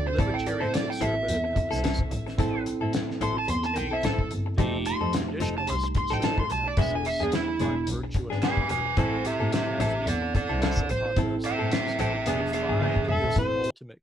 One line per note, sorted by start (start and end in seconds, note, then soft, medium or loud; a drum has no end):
0.00 0.18 D2 medium
0.00 0.19 D4 medium
0.00 0.19 F4 soft
0.00 0.17 A4 medium
0.06 0.19 C5 medium
0.06 muted clean electric guitar stroke soft
0.18 0.41 A1 medium
0.18 0.36 E3 medium
0.18 2.34 C4 medium
0.18 0.37 C4 medium
0.18 2.34 E4 medium
0.18 0.37 E4 medium
0.18 2.35 A4 medium
0.18 0.37 A4 medium
0.18 0.34 D5 loud
0.18 kick loud
0.18 closed hi-hat medium
0.34 0.46 G5 medium
0.46 0.61 A1 soft
0.46 0.61 D5 medium
0.46 muted clean electric guitar stroke soft
0.46 closed hi-hat medium
0.60 1.01 A2 medium
0.60 0.72 C4 soft
0.60 0.73 E4 soft
0.60 0.73 A4 medium
0.60 0.74 C5 medium
0.73 0.89 D5 loud
0.73 muted clean electric guitar stroke soft
0.73 snare loud
0.73 closed hi-hat medium
0.88 1.02 G5 medium
0.88 muted clean electric guitar stroke soft
1.01 1.24 A1 loud
1.01 1.16 E3 medium
1.01 1.16 C4 medium
1.01 1.16 E4 medium
1.01 1.15 A4 medium
1.01 2.63 E5 loud
1.01 closed hi-hat medium
1.16 muted clean electric guitar stroke soft
1.28 1.64 E2 medium
1.28 closed hi-hat medium
1.44 muted clean electric guitar stroke soft
1.56 muted clean electric guitar stroke soft
1.56 kick medium
1.56 closed hi-hat medium
1.71 2.04 C2 medium
1.71 1.82 C4 soft
1.71 1.83 E4 medium
1.71 1.83 A4 medium
1.71 snare soft
1.83 2.01 E3 medium
1.83 2.01 C4 medium
1.83 2.02 E4 medium
1.83 2.02 A4 medium
1.83 snare loud
1.83 closed hi-hat medium
1.99 kick medium
2.11 2.24 A1 medium
2.11 muted clean electric guitar stroke soft
2.11 closed hi-hat medium
2.27 muted clean electric guitar stroke soft
2.27 snare soft
2.38 2.61 A1 medium
2.38 2.56 E3 medium
2.38 4.54 C4 medium
2.38 2.57 C4 medium
2.38 4.54 E4 medium
2.38 2.57 E4 medium
2.38 4.54 A4 medium
2.38 2.57 A4 medium
2.38 kick loud
2.38 closed hi-hat medium
2.66 2.80 A1 soft
2.66 muted clean electric guitar stroke soft
2.66 closed hi-hat medium
2.81 3.20 A2 medium
2.81 2.93 C4 medium
2.81 2.93 E4 medium
2.81 2.94 A4 medium
2.93 muted clean electric guitar stroke soft
2.93 snare loud
2.93 closed hi-hat medium
3.09 muted clean electric guitar stroke soft
3.09 snare soft
3.21 3.43 A1 medium
3.21 3.36 E3 medium
3.21 3.37 C4 medium
3.21 3.36 E4 medium
3.21 3.35 A4 medium
3.21 3.37 C6 loud
3.21 closed hi-hat medium
3.36 3.49 A5 medium
3.36 muted clean electric guitar stroke soft
3.48 3.71 E2 medium
3.48 3.64 C6 medium
3.48 closed hi-hat medium
3.63 3.77 A5 medium
3.63 muted clean electric guitar stroke soft
3.76 4.01 B1 medium
3.76 3.92 G5 medium
3.76 muted clean electric guitar stroke soft
3.76 closed hi-hat medium
3.91 4.03 C4 soft
3.91 4.03 E4 medium
3.91 4.04 A4 soft
3.91 4.04 E5 medium
4.03 4.29 A1 medium
4.03 4.21 E3 medium
4.03 4.21 C4 medium
4.03 4.22 E4 medium
4.03 4.22 A4 medium
4.03 4.31 A4 medium
4.03 snare loud
4.03 closed hi-hat medium
4.19 kick medium
4.31 4.56 G1 medium
4.31 muted clean electric guitar stroke soft
4.31 closed hi-hat medium
4.46 muted clean electric guitar stroke soft
4.57 4.81 F1 loud
4.57 4.76 F3 medium
4.57 6.74 A3 medium
4.57 4.76 C4 medium
4.57 6.74 D#4 medium
4.57 4.77 D#4 loud
4.57 6.74 G4 medium
4.57 4.77 A4 loud
4.57 kick loud
4.57 closed hi-hat medium
4.85 5.00 F1 soft
4.85 5.13 C6 medium
4.85 muted clean electric guitar stroke soft
4.85 closed hi-hat medium
5.00 5.40 F2 medium
5.00 5.13 C4 soft
5.00 5.13 D#4 soft
5.00 5.13 A4 medium
5.13 muted clean electric guitar stroke soft
5.13 snare loud
5.13 closed hi-hat medium
5.29 muted clean electric guitar stroke soft
5.40 5.63 F1 medium
5.40 5.56 F3 medium
5.40 5.56 C4 medium
5.40 5.56 D#4 medium
5.40 5.55 A4 medium
5.40 closed hi-hat medium
5.56 5.69 A5 medium
5.56 muted clean electric guitar stroke soft
5.67 6.03 C2 medium
5.67 5.84 C6 loud
5.67 closed hi-hat medium
5.84 muted clean electric guitar stroke soft
5.95 6.12 C6 medium
5.95 muted clean electric guitar stroke soft
5.95 kick medium
5.95 closed hi-hat medium
6.10 6.43 A1 medium
6.10 6.22 C4 soft
6.10 6.23 D#4 soft
6.10 6.23 A4 medium
6.10 6.24 G5 medium
6.22 6.41 F3 medium
6.22 6.41 C4 medium
6.22 6.41 D#4 medium
6.22 6.41 A4 medium
6.22 6.38 A5 medium
6.22 snare loud
6.22 closed hi-hat medium
6.38 6.51 C6 medium
6.38 kick medium
6.50 6.77 B1 medium
6.50 6.66 A5 medium
6.50 muted clean electric guitar stroke soft
6.50 closed hi-hat medium
6.66 6.79 D5 medium
6.66 muted clean electric guitar stroke soft
6.77 7.00 E1 loud
6.77 6.96 G#3 medium
6.77 8.93 B3 medium
6.77 6.96 B3 medium
6.77 8.94 D4 medium
6.77 6.96 D4 medium
6.77 8.94 G#4 medium
6.77 6.96 G#4 medium
6.77 6.93 E5 medium
6.77 kick loud
6.77 closed hi-hat medium
6.95 7.06 G#5 medium
7.05 7.20 E1 soft
7.05 7.21 E5 medium
7.05 muted clean electric guitar stroke soft
7.05 closed hi-hat medium
7.20 7.60 E2 medium
7.20 7.32 B3 soft
7.20 7.32 D4 soft
7.20 7.33 G#4 medium
7.20 7.34 G#4 medium
7.32 7.87 E4 loud
7.32 muted clean electric guitar stroke soft
7.32 snare loud
7.32 closed hi-hat medium
7.48 muted clean electric guitar stroke soft
7.60 7.83 E1 loud
7.60 7.76 G#3 medium
7.60 7.76 B3 medium
7.60 7.76 D4 medium
7.60 7.75 G#4 medium
7.60 closed hi-hat medium
7.87 8.22 B1 medium
7.87 closed hi-hat medium
8.04 muted clean electric guitar stroke medium
8.14 muted clean electric guitar stroke soft
8.14 kick medium
8.14 closed hi-hat medium
8.30 8.62 G#1 medium
8.30 8.42 B3 soft
8.30 8.42 D4 medium
8.30 8.43 G#4 medium
8.30 snare soft
8.42 8.60 G#3 medium
8.42 8.61 B3 medium
8.42 8.61 D4 medium
8.42 8.61 G#4 medium
8.42 8.69 B4 medium
8.42 8.70 G#5 medium
8.42 snare loud
8.42 closed hi-hat medium
8.57 kick medium
8.69 8.96 E1 medium
8.69 8.96 B4 medium
8.69 8.97 G#5 loud
8.69 muted clean electric guitar stroke soft
8.69 closed hi-hat medium
8.86 muted clean electric guitar stroke soft
8.97 9.20 A1 loud
8.97 9.15 E3 medium
8.97 11.13 C4 medium
8.97 9.16 C4 medium
8.97 11.13 E4 medium
8.97 9.16 E4 medium
8.97 11.13 A4 medium
8.97 9.16 A4 medium
8.97 9.24 C5 medium
8.97 9.25 G#5 medium
8.97 kick loud
8.97 closed hi-hat medium
9.25 9.39 A1 soft
9.25 9.51 G4 medium
9.25 9.53 E5 medium
9.25 muted clean electric guitar stroke soft
9.25 closed hi-hat medium
9.40 9.79 A2 medium
9.40 9.52 C4 soft
9.40 9.52 E4 medium
9.40 9.53 A4 medium
9.52 9.78 G4 medium
9.52 9.80 E5 loud
9.52 muted clean electric guitar stroke soft
9.52 snare loud
9.52 closed hi-hat medium
9.67 muted clean electric guitar stroke soft
9.79 10.02 A1 loud
9.79 9.95 E3 medium
9.79 9.95 C4 medium
9.79 9.94 E4 medium
9.79 10.06 G4 medium
9.79 9.94 A4 medium
9.79 10.07 E5 medium
9.79 closed hi-hat medium
9.95 muted clean electric guitar stroke soft
10.07 10.41 E2 medium
10.07 10.33 A4 medium
10.07 10.34 D5 medium
10.07 closed hi-hat medium
10.22 muted clean electric guitar stroke soft
10.35 10.61 A4 medium
10.35 10.62 D5 medium
10.35 muted clean electric guitar stroke soft
10.35 kick medium
10.35 closed hi-hat medium
10.49 10.82 C2 medium
10.49 10.61 C4 soft
10.49 10.61 E4 medium
10.49 10.62 A4 medium
10.62 10.80 E3 medium
10.62 10.80 C4 medium
10.62 10.80 E4 medium
10.62 10.88 A4 medium
10.62 10.80 A4 medium
10.62 10.90 D5 medium
10.62 snare loud
10.62 closed hi-hat medium
10.77 kick medium
10.89 11.02 A1 medium
10.89 11.17 C5 loud
10.89 muted clean electric guitar stroke soft
10.89 closed hi-hat medium
11.05 muted clean electric guitar stroke soft
11.16 11.39 A1 medium
11.16 11.35 E3 medium
11.16 12.24 C4 medium
11.16 11.35 C4 medium
11.16 12.25 E4 medium
11.16 11.35 E4 medium
11.16 12.25 A4 medium
11.16 11.36 A4 medium
11.16 kick loud
11.16 closed hi-hat medium
11.44 11.59 A1 soft
11.44 11.72 E5 medium
11.44 11.72 G5 medium
11.44 muted clean electric guitar stroke soft
11.44 closed hi-hat medium
11.59 11.98 A2 medium
11.59 11.71 C4 soft
11.59 11.71 E4 soft
11.59 11.71 A4 medium
11.72 11.98 E5 medium
11.72 11.99 G5 medium
11.72 muted clean electric guitar stroke soft
11.72 snare loud
11.72 closed hi-hat medium
11.87 muted clean electric guitar stroke soft
11.87 snare soft
11.99 12.21 A1 loud
11.99 12.14 E3 medium
11.99 12.14 C4 medium
11.99 12.13 E4 medium
11.99 12.13 A4 medium
11.99 12.25 E5 medium
11.99 12.27 G5 medium
11.99 closed hi-hat medium
12.14 muted clean electric guitar stroke soft
12.26 12.61 E1 medium
12.26 12.42 B3 medium
12.26 13.34 B3 medium
12.26 13.34 D4 medium
12.26 12.42 D4 medium
12.26 13.35 G#4 medium
12.26 12.53 G#4 medium
12.26 12.41 G#4 medium
12.26 12.53 E5 medium
12.26 closed hi-hat medium
12.42 muted clean electric guitar stroke soft
12.53 12.80 G#4 medium
12.53 12.81 E5 medium
12.53 muted clean electric guitar stroke soft
12.53 closed hi-hat medium
12.69 13.02 G#1 medium
12.69 12.82 D4 soft
12.69 12.82 G#4 medium
12.81 12.99 B3 medium
12.81 13.00 D4 medium
12.81 13.08 G#4 medium
12.81 13.00 G#4 medium
12.81 13.08 E5 medium
12.81 high tom medium
12.96 kick medium
13.09 13.21 E1 medium
13.09 13.36 A4 medium
13.09 13.36 E5 loud
13.09 muted clean electric guitar stroke soft
13.09 mid tom medium
13.24 muted clean electric guitar stroke soft
13.24 floor tom medium
13.36 13.59 A1 medium
13.36 13.71 C4 medium
13.36 13.71 E4 medium
13.36 13.71 A4 medium
13.36 13.71 C5 loud
13.36 kick loud
13.36 closed hi-hat medium
13.64 13.71 A1 soft
13.64 closed hi-hat medium